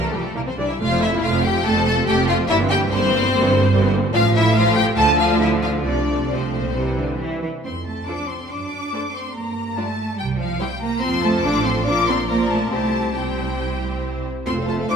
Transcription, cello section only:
Already playing: E3
0.13 F3
0.35 G3
0.58 G3
0.80 F2
1.23 F2
1.66 F2
2.08 F2
2.50 G2
2.91 G2
3.33 G2
3.73 G2
4.15 A2
4.98 D3
5.86 C3
6.31 C3
6.54 A#2
6.76 C3
6.97 D3
7.19 E3
7.42 E3
7.64 C4
7.86 A3
8.07 D4
8.29 C4
8.50 D4
9.14 C4
9.35 A#3
9.78 A3
10.19 G3
10.40 F3
10.61 G3
10.82 A#3
11.02 C4
11.23 A3
11.44 D4
11.65 C4
11.86 D4
12.08 C4
12.29 A#3
12.50 A3
12.72 A3
13.16 G3
14.47 C4
14.68 A3
14.90 D4

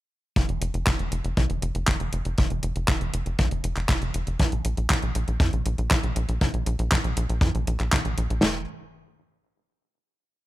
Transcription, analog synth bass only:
0.36 F1
0.49 F1
0.61 F1
0.74 F1
0.87 F1
0.99 F1
1.12 F1
1.25 F1
1.37 C2
1.50 F1
1.62 F1
1.75 F1
1.88 F1
2.00 F1
2.13 F1
2.25 F1
2.38 F1
2.51 F1
2.63 F1
2.76 F1
2.88 F1
3.01 F1
3.14 F1
3.26 F1
3.39 C2
3.51 F1
3.64 F1
3.77 F1
3.89 F1
4.02 F1
4.15 F1
4.27 F1
4.40 A#1
4.52 A#1
4.65 A#1
4.77 A#1
4.90 A#1
5.03 A#1
5.15 A#1
5.28 A#1
5.40 F2
5.53 A#1
5.66 A#1
5.78 A#1
5.91 A#1
6.04 A#1
6.16 A#1
6.29 A#1
6.41 A#1
6.54 A#1
6.66 A#1
6.79 A#1
6.92 A#1
7.04 A#1
7.17 A#1
7.29 A#1
7.41 F2
7.55 A#1
7.67 A#1
7.80 A#1
7.93 A#1
8.05 A#1
8.18 A#1
8.30 A#1
8.43 F1

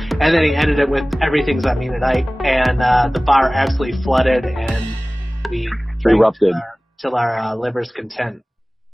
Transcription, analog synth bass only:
0.11 E2
0.36 E2
0.49 E2
0.62 F#1
0.87 F#1
1.00 F#1
1.13 F#1
1.38 F#1
1.51 F#2
1.64 F#1
1.89 F#1
2.02 F#1
2.14 C#2
2.40 F#1
2.52 F#1
2.65 F#1
2.91 F#1
3.03 F#1
3.16 F#1
3.41 F#1
3.54 F#2
3.67 C#2
3.92 C#2
4.05 C#2
4.18 C#2
4.43 C#2
4.56 C#2
4.69 A1

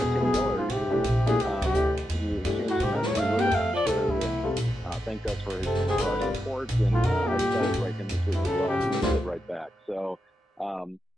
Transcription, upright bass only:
0.00 E1
0.33 G#1
0.56 muted upright bass stroke
0.69 A1
0.79 G1
0.91 E1
1.04 A#1
1.39 C2
1.73 D2
2.09 E2
2.44 G2
2.80 A2
3.15 G2
3.50 F2
3.85 D2
4.08 muted upright bass stroke
4.20 C2
4.56 A#1
4.67 A1
4.79 F1
4.91 A1
5.27 G1
5.62 F#1
5.98 G#1
6.33 G1
6.68 A#1
7.03 F2
7.39 G2
7.74 A2
8.09 F2
8.44 G2
8.79 A2
9.02 D2

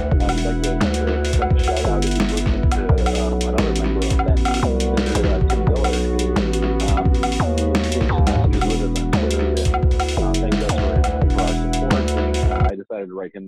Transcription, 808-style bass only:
0.11 E1
0.81 D2
1.85 G1
2.89 B1
3.58 A1
4.63 C2
5.15 A1
5.67 B1
6.36 A1
7.40 D#2
8.09 D#2
8.44 E1
9.13 D2
10.17 F#1
10.69 D2
11.22 E1
11.90 D2

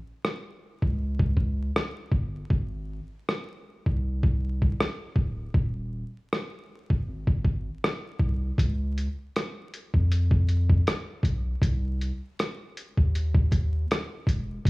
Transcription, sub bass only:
0.83 C#2
2.12 G1
2.51 G#1
3.87 C2
5.16 D1
5.55 D#1
6.91 F#1
7.08 G#1
8.20 C2
8.59 C#2
9.95 F2
11.24 B1
11.62 C2
12.98 D#2
14.28 E1
14.66 F1

